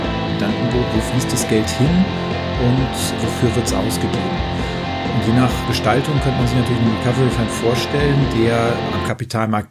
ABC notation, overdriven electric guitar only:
X:1
M:4/4
L:1/8
Q:1/4=132
K:Flyd
V:1 name="Overdriven electric guitar"
[A,,E,A,CE] [A,CE] [E,A,CE] [A,,E,A,CE] [E,A,CE] [A,,E,A,CE] [E,A,CE] [A,CE] | [F,,C,F,A,CF] [F,A,CF] [F,A,CF] [F,,C,F,A,CF] [F,A,CF] [F,,C,F,A,CF] [F,A,CF] [F,A,CF] | [F,,C,F,A,CF] [F,A,CF] [F,A,CF] [F,,C,F,A,CF] [F,A,CF] [F,,C,F,A,CF] [F,A,CF] [F,A,CF] | [F,,C,F,A,CF] [F,A,CF] [F,A,CF] [F,,C,F,A,CF] [F,A,CF] [F,,C,F,A,CF] [F,A,CF] [F,A,CF] |
[F,,C,F,A,CF] [F,A,CF] [F,A,CF] [F,,C,F,A,CF] [F,A,CF] [F,,C,F,A,CF] [F,A,CF] [F,A,CF] |]